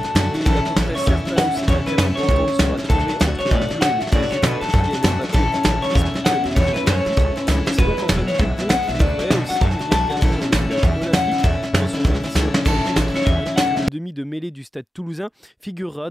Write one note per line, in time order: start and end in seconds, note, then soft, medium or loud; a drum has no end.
0.00 0.15 F#4 medium
0.00 0.30 A4 medium
0.00 muted upright bass stroke medium
0.04 0.14 A3 soft
0.04 0.15 D4 medium
0.04 snare soft
0.15 0.32 F#2 medium
0.15 0.34 D3 medium
0.15 0.34 A3 medium
0.15 0.34 D4 medium
0.15 0.33 F#4 loud
0.15 snare loud
0.15 hi-hat pedal medium
0.34 0.45 A3 medium
0.34 0.46 D4 medium
0.34 0.46 F#4 medium
0.34 muted upright bass stroke medium
0.34 snare soft
0.41 snare soft
0.45 0.63 A1 medium
0.45 0.65 A2 medium
0.45 0.65 E3 medium
0.45 0.65 A3 medium
0.45 0.65 C#4 medium
0.45 0.64 E4 medium
0.45 0.74 A4 medium
0.45 kick loud
0.45 snare soft
0.56 snare soft
0.65 0.76 A3 soft
0.65 0.76 C#4 medium
0.65 0.76 E4 medium
0.65 snare soft
0.76 0.93 A1 medium
0.76 0.95 A2 medium
0.76 0.96 E3 medium
0.76 0.96 A3 medium
0.76 0.95 C#4 medium
0.76 0.94 E4 medium
0.76 snare loud
0.76 hi-hat pedal medium
0.95 1.06 A3 soft
0.95 1.07 C#4 soft
0.95 1.07 E4 medium
0.95 1.06 C#5 medium
0.95 muted upright bass stroke medium
0.95 snare soft
1.02 snare soft
1.06 1.24 E2 medium
1.06 1.25 E3 medium
1.06 1.26 A3 medium
1.06 1.25 C#4 medium
1.06 1.24 E4 medium
1.06 1.36 E5 medium
1.06 kick loud
1.06 snare soft
1.25 1.37 A3 soft
1.25 1.37 C#4 soft
1.25 1.37 E4 medium
1.25 muted upright bass stroke medium
1.25 snare soft
1.36 1.54 E2 medium
1.36 1.56 A2 medium
1.36 1.57 E3 medium
1.36 1.57 A3 medium
1.36 1.56 C#4 medium
1.36 1.54 E4 medium
1.36 1.55 F#5 medium
1.36 snare loud
1.36 hi-hat pedal medium
1.55 1.67 E2 medium
1.55 1.67 A3 soft
1.55 1.68 C#4 medium
1.55 1.68 E4 medium
1.55 1.67 E5 medium
1.55 snare soft
1.62 snare soft
1.68 1.85 E2 medium
1.68 1.87 A2 medium
1.68 1.87 E3 medium
1.68 1.87 A3 medium
1.68 1.86 C#4 medium
1.68 1.85 E4 medium
1.68 1.73 C#5 medium
1.68 kick loud
1.68 snare soft
1.86 1.98 A3 soft
1.86 1.98 C#4 medium
1.86 1.98 E4 medium
1.86 1.96 B4 medium
1.86 muted upright bass stroke medium
1.86 snare soft
1.97 2.15 F#2 medium
1.97 2.17 A2 medium
1.97 2.18 E3 medium
1.97 2.18 A3 medium
1.97 2.17 C#4 medium
1.97 2.16 E4 loud
1.97 2.03 B4 medium
1.97 snare loud
1.97 hi-hat pedal medium
2.16 2.29 C#4 soft
2.16 2.29 E4 medium
2.16 2.74 C#5 medium
2.16 muted upright bass stroke medium
2.16 snare soft
2.20 2.28 A3 soft
2.20 snare soft
2.28 2.46 C#2 medium
2.28 2.48 E3 medium
2.28 2.48 A3 medium
2.28 2.48 C#4 medium
2.28 2.47 E4 medium
2.28 kick loud
2.28 snare soft
2.48 2.59 A3 soft
2.48 2.59 C#4 soft
2.48 2.59 E4 medium
2.48 snare soft
2.59 2.76 C#2 medium
2.59 2.78 A2 medium
2.59 2.78 E3 medium
2.59 2.79 A3 medium
2.59 2.78 C#4 medium
2.59 2.76 E4 medium
2.59 snare loud
2.59 hi-hat pedal medium
2.77 2.89 A3 medium
2.77 2.90 C#4 medium
2.77 2.90 E4 medium
2.77 muted upright bass stroke medium
2.77 snare soft
2.84 snare soft
2.89 3.07 D2 medium
2.89 3.09 D3 medium
2.89 3.09 A3 medium
2.89 3.08 D4 medium
2.89 3.07 F#4 medium
2.89 3.18 A4 medium
2.89 kick loud
2.89 snare soft
2.99 snare soft
3.08 3.19 A3 soft
3.08 3.19 D4 medium
3.08 3.20 F#4 medium
3.08 muted upright bass stroke medium
3.08 snare soft
3.20 3.38 D2 medium
3.20 3.39 D3 medium
3.20 3.39 A3 medium
3.20 3.39 D4 medium
3.20 3.37 F#4 medium
3.20 snare loud
3.20 hi-hat pedal medium
3.38 3.50 A3 soft
3.38 3.51 D4 soft
3.38 3.51 F#4 medium
3.38 3.50 C#5 medium
3.38 muted upright bass stroke medium
3.38 snare soft
3.46 snare soft
3.50 3.68 A2 medium
3.50 3.70 D3 medium
3.50 3.70 A3 medium
3.50 3.69 D4 medium
3.50 3.67 F#4 medium
3.50 3.80 D5 loud
3.50 kick loud
3.50 snare soft
3.61 snare soft
3.68 3.80 A3 soft
3.68 3.81 D4 soft
3.68 3.81 F#4 medium
3.68 muted upright bass stroke medium
3.68 snare soft
3.81 3.99 A2 medium
3.81 4.00 D3 medium
3.81 4.01 A3 medium
3.81 4.00 D4 medium
3.81 3.99 F#4 medium
3.81 4.00 F#5 loud
3.81 snare loud
3.81 hi-hat pedal medium
4.00 4.11 A2 medium
4.00 4.11 A3 soft
4.00 4.11 D4 soft
4.00 4.12 F#4 medium
4.00 4.12 E5 medium
4.00 snare soft
4.07 snare soft
4.12 4.29 A2 loud
4.12 4.31 D3 medium
4.12 4.31 A3 medium
4.12 4.31 D4 medium
4.12 4.29 F#4 medium
4.12 4.32 D5 medium
4.12 kick loud
4.12 snare soft
4.22 snare soft
4.31 4.42 A3 soft
4.31 4.42 D4 medium
4.31 4.42 F#4 medium
4.31 4.42 C#5 medium
4.31 muted upright bass stroke medium
4.31 snare soft
4.42 4.60 B2 medium
4.42 4.61 D3 medium
4.42 4.62 A3 medium
4.42 4.61 D4 medium
4.42 4.60 F#4 medium
4.42 4.60 B4 medium
4.42 snare loud
4.42 hi-hat pedal medium
4.61 4.72 A3 soft
4.61 4.73 D4 medium
4.61 4.73 F#4 medium
4.61 5.18 A4 medium
4.61 muted upright bass stroke medium
4.61 snare soft
4.69 4.92 D3 medium
4.69 snare soft
4.73 4.90 F#2 medium
4.73 4.92 A3 medium
4.73 4.91 D4 medium
4.73 4.89 F#4 medium
4.73 kick loud
4.73 snare soft
4.84 snare soft
4.91 5.02 A3 soft
4.91 5.03 D4 soft
4.91 5.03 F#4 medium
4.91 snare soft
5.03 5.21 F#2 medium
5.03 5.22 D3 medium
5.03 5.22 A3 medium
5.03 5.21 D4 medium
5.03 5.20 F#4 loud
5.03 snare loud
5.03 hi-hat pedal medium
5.21 5.33 A3 medium
5.21 5.34 D4 medium
5.21 5.34 F#4 medium
5.21 muted upright bass stroke medium
5.21 snare soft
5.29 5.52 A2 medium
5.29 5.84 A4 medium
5.29 snare soft
5.33 5.51 A1 medium
5.33 5.53 E3 medium
5.33 5.53 A3 loud
5.33 5.52 C#4 medium
5.33 5.51 E4 loud
5.33 kick loud
5.33 snare soft
5.52 5.63 A3 soft
5.52 5.64 C#4 medium
5.52 5.64 E4 medium
5.52 muted upright bass stroke medium
5.52 snare soft
5.63 5.82 A1 medium
5.63 5.83 A2 medium
5.63 5.83 E3 medium
5.63 5.83 A3 medium
5.63 5.82 C#4 medium
5.63 5.81 E4 medium
5.63 snare loud
5.63 hi-hat pedal medium
5.82 5.93 A3 soft
5.82 5.94 C#4 medium
5.82 5.94 E4 medium
5.82 5.94 C#5 medium
5.82 muted upright bass stroke medium
5.82 snare soft
5.90 6.13 E3 medium
5.90 snare soft
5.94 6.12 E2 loud
5.94 6.14 A3 medium
5.94 6.14 C#4 medium
5.94 6.13 E4 medium
5.94 6.24 E5 loud
5.94 kick loud
5.94 snare soft
6.05 snare soft
6.14 6.25 A3 soft
6.14 6.25 C#4 medium
6.14 6.25 E4 medium
6.14 muted upright bass stroke medium
6.14 snare soft
6.25 6.43 E2 medium
6.25 6.44 A2 medium
6.25 6.45 E3 medium
6.25 6.45 A3 medium
6.25 6.44 C#4 medium
6.25 6.42 E4 medium
6.25 6.43 F#5 loud
6.25 snare loud
6.25 hi-hat pedal medium
6.43 6.55 E2 medium
6.43 6.56 A3 soft
6.43 6.56 C#4 medium
6.43 6.56 E4 medium
6.43 6.56 E5 medium
6.43 snare soft
6.51 snare soft
6.55 6.73 E2 medium
6.55 6.75 A2 medium
6.55 6.75 E3 medium
6.55 6.76 A3 medium
6.55 6.75 C#4 medium
6.55 6.73 E4 medium
6.55 6.73 C#5 medium
6.55 kick loud
6.55 snare soft
6.66 snare soft
6.73 6.86 A3 soft
6.73 6.86 C#4 medium
6.73 6.86 E4 medium
6.73 6.86 B4 medium
6.73 muted upright bass stroke medium
6.73 snare soft
6.86 7.04 F#2 medium
6.86 7.05 A2 medium
6.86 7.06 E3 medium
6.86 7.06 A3 medium
6.86 7.05 C#4 medium
6.86 7.04 E4 medium
6.86 7.42 C#5 medium
6.86 snare loud
6.86 hi-hat pedal medium
7.05 7.16 A3 soft
7.05 7.17 C#4 medium
7.05 7.17 E4 medium
7.05 muted upright bass stroke medium
7.05 snare soft
7.12 snare soft
7.17 7.34 C#2 medium
7.17 7.36 E3 medium
7.17 7.36 A3 medium
7.17 7.36 C#4 medium
7.17 7.35 E4 medium
7.17 kick loud
7.17 snare soft
7.36 7.47 A3 medium
7.36 7.47 C#4 medium
7.36 7.47 E4 medium
7.36 snare soft
7.42 7.62 B4 medium
7.47 7.65 C#2 medium
7.47 7.66 A2 medium
7.47 7.67 E3 medium
7.47 7.67 A3 medium
7.47 7.67 C#4 medium
7.47 7.65 E4 medium
7.47 snare medium
7.47 hi-hat pedal medium
7.66 7.79 A3 medium
7.66 7.79 C#4 medium
7.66 7.78 E4 medium
7.66 snare medium
7.78 7.95 E1 loud
7.78 7.97 E2 medium
7.78 7.97 B2 medium
7.78 7.97 E3 medium
7.78 7.98 G#3 medium
7.78 7.97 B3 medium
7.78 7.96 E4 medium
7.78 8.06 B4 medium
7.78 kick loud
7.78 snare soft
7.97 8.08 E3 soft
7.97 8.08 G#3 soft
7.97 8.09 B3 medium
7.97 8.09 E4 medium
7.97 muted upright bass stroke medium
7.97 snare soft
8.08 8.26 E1 medium
8.08 8.27 E2 medium
8.08 8.28 B2 medium
8.08 8.28 E3 medium
8.08 8.28 G#3 medium
8.08 8.27 B3 medium
8.08 8.26 E4 medium
8.08 snare loud
8.08 hi-hat pedal medium
8.27 8.37 E3 soft
8.27 8.38 G#3 soft
8.27 8.39 B3 medium
8.27 8.39 E4 medium
8.27 8.38 C#5 medium
8.27 snare soft
8.34 snare soft
8.38 8.56 B1 loud
8.38 8.58 E3 medium
8.38 8.58 G#3 medium
8.38 8.57 B3 medium
8.38 8.57 E4 medium
8.38 8.70 E5 loud
8.38 kick loud
8.38 snare soft
8.58 8.68 E3 soft
8.58 8.69 G#3 soft
8.58 8.69 B3 medium
8.58 8.69 E4 medium
8.58 muted upright bass stroke medium
8.58 snare soft
8.69 8.86 B1 medium
8.69 8.88 E2 medium
8.69 8.88 B2 medium
8.69 8.88 E3 medium
8.69 8.88 G#3 medium
8.69 8.87 B3 medium
8.69 8.86 E4 medium
8.69 8.89 F#5 loud
8.69 snare loud
8.69 hi-hat pedal medium
8.88 8.99 B1 medium
8.88 8.99 E3 soft
8.88 9.00 G#3 soft
8.88 9.00 B3 soft
8.88 9.00 E4 medium
8.88 8.99 E5 medium
8.88 snare soft
8.95 snare soft
8.99 9.17 D2 loud
8.99 9.19 D3 medium
8.99 9.19 A3 medium
8.99 9.19 D4 medium
8.99 9.18 F#4 loud
8.99 9.30 D5 medium
8.99 kick loud
8.99 snare soft
9.19 9.30 A3 soft
9.19 9.31 D4 medium
9.19 9.31 F#4 medium
9.19 muted upright bass stroke medium
9.19 snare soft
9.30 9.47 B2 medium
9.30 9.50 D3 medium
9.30 9.50 A3 medium
9.30 9.50 D4 medium
9.30 9.49 F#4 medium
9.30 snare loud
9.30 hi-hat pedal medium
9.49 9.60 A3 soft
9.49 9.61 D4 soft
9.49 9.61 F#4 medium
9.49 9.61 F#5 loud
9.49 muted upright bass stroke medium
9.49 snare soft
9.55 snare soft
9.61 9.78 F#2 medium
9.61 9.80 D3 medium
9.61 9.80 A3 medium
9.61 9.79 D4 medium
9.61 9.78 F#4 medium
9.61 9.90 A5 loud
9.61 kick loud
9.61 snare soft
9.71 snare soft
9.79 9.90 A3 soft
9.79 9.91 D4 soft
9.79 9.91 F#4 medium
9.79 muted upright bass stroke medium
9.79 snare soft
9.91 10.08 B1 medium
9.91 10.10 D3 medium
9.91 10.10 A3 medium
9.91 10.10 D4 medium
9.91 10.09 F#4 medium
9.91 10.09 A5 loud
9.91 snare loud
9.91 hi-hat pedal medium
10.10 10.21 A3 soft
10.10 10.22 D4 medium
10.10 10.22 F#4 medium
10.10 10.15 F#5 loud
10.10 muted upright bass stroke medium
10.10 snare soft
10.17 snare soft
10.21 10.39 A1 loud
10.21 10.40 A2 medium
10.21 10.41 E3 medium
10.21 10.41 A3 medium
10.21 10.41 C#4 medium
10.21 10.39 E4 medium
10.21 10.72 A4 loud
10.21 kick loud
10.21 snare soft
10.32 snare soft
10.41 10.52 A3 medium
10.41 10.52 C#4 medium
10.41 10.52 E4 medium
10.41 muted upright bass stroke medium
10.41 snare soft
10.52 10.69 A1 medium
10.52 10.71 A2 medium
10.52 10.72 E3 medium
10.52 10.72 A3 medium
10.52 10.71 C#4 medium
10.52 10.70 E4 medium
10.52 snare loud
10.52 hi-hat pedal medium
10.71 10.82 A3 soft
10.71 10.83 C#4 soft
10.71 10.83 E4 medium
10.71 10.82 C#5 medium
10.71 snare soft
10.77 snare soft
10.82 11.00 E2 loud
10.82 11.02 E3 medium
10.82 11.02 A3 medium
10.82 11.02 C#4 medium
10.82 11.00 E4 medium
10.82 11.14 E5 loud
10.82 kick loud
10.82 snare soft
11.02 11.13 A3 soft
11.02 11.13 C#4 medium
11.02 11.13 E4 medium
11.02 muted upright bass stroke medium
11.02 snare soft
11.13 11.30 E2 medium
11.13 11.32 A2 medium
11.13 11.32 E3 medium
11.13 11.33 A3 medium
11.13 11.32 C#4 medium
11.13 11.30 E4 medium
11.13 11.45 F#5 loud
11.13 snare loud
11.13 hi-hat pedal medium
11.31 11.42 E2 medium
11.31 11.43 A3 soft
11.31 11.43 C#4 soft
11.31 11.43 E4 medium
11.31 snare soft
11.39 snare soft
11.43 11.61 E2 loud
11.43 11.62 A2 medium
11.43 11.63 E3 medium
11.43 11.63 A3 medium
11.43 11.63 C#4 medium
11.43 11.61 E4 medium
11.43 12.50 E5 medium
11.43 kick loud
11.43 snare soft
11.62 11.74 A3 soft
11.62 11.75 C#4 soft
11.62 11.74 E4 medium
11.62 muted upright bass stroke medium
11.62 snare soft
11.73 11.91 F#2 medium
11.73 11.93 A2 medium
11.73 11.93 E3 medium
11.73 11.94 A3 medium
11.73 11.93 C#4 medium
11.73 11.92 E4 medium
11.73 snare loud
11.73 hi-hat pedal medium
11.92 12.04 A3 soft
11.92 12.05 C#4 medium
11.92 12.05 E4 medium
11.92 muted upright bass stroke medium
11.92 snare soft
12.00 snare soft
12.04 12.22 C#2 medium
12.04 12.23 E3 medium
12.04 12.24 A3 medium
12.04 12.23 C#4 medium
12.04 12.22 E4 medium
12.04 kick loud
12.04 snare soft
12.14 snare soft
12.23 12.35 A3 medium
12.23 12.35 C#4 medium
12.23 12.35 E4 medium
12.23 muted upright bass stroke medium
12.23 snare soft
12.35 12.52 C#2 loud
12.35 12.54 A2 medium
12.35 12.54 E3 medium
12.35 12.54 A3 loud
12.35 12.54 C#4 medium
12.35 12.53 E4 medium
12.35 snare medium
12.35 hi-hat pedal medium
12.54 12.65 A3 soft
12.54 12.65 C#4 medium
12.54 12.66 E4 medium
12.54 muted upright bass stroke medium
12.54 snare medium
12.65 12.83 A1 medium
12.65 12.84 A2 medium
12.65 12.85 E3 medium
12.65 12.85 A3 medium
12.65 12.85 C#4 medium
12.65 12.83 E4 medium
12.65 12.94 A4 medium
12.65 kick loud
12.65 snare soft
12.65 crash loud
12.84 12.95 A3 soft
12.84 12.96 C#4 medium
12.84 12.96 E4 medium
12.84 muted upright bass stroke medium
12.84 snare soft
12.96 13.13 A1 medium
12.96 13.15 A2 medium
12.96 13.15 E3 medium
12.96 13.15 A3 medium
12.96 13.15 C#4 medium
12.96 13.13 E4 medium
12.96 snare loud
12.96 hi-hat pedal medium
13.14 13.26 A3 soft
13.14 13.26 C#4 medium
13.14 13.26 E4 medium
13.14 13.27 C#5 medium
13.14 muted upright bass stroke medium
13.14 snare soft
13.21 13.56 E5 medium
13.21 snare soft
13.26 13.44 E2 medium
13.26 13.45 E3 medium
13.26 13.46 A3 medium
13.26 13.46 C#4 medium
13.26 13.44 E4 medium
13.26 kick loud
13.26 snare soft
13.45 13.57 A3 soft
13.45 13.57 C#4 soft
13.45 13.57 E4 medium
13.45 muted upright bass stroke medium
13.45 snare soft
13.56 13.74 E2 medium
13.56 13.76 A2 medium
13.56 13.76 E3 medium
13.56 13.76 A3 medium
13.56 13.76 C#4 medium
13.56 13.75 E4 medium
13.56 13.75 F#5 medium
13.56 snare loud
13.56 hi-hat pedal medium
13.75 13.86 C#2 medium
13.75 13.88 A3 soft
13.75 13.88 C#4 medium
13.75 13.88 E4 medium
13.75 13.86 E5 medium
13.75 snare soft
13.82 snare soft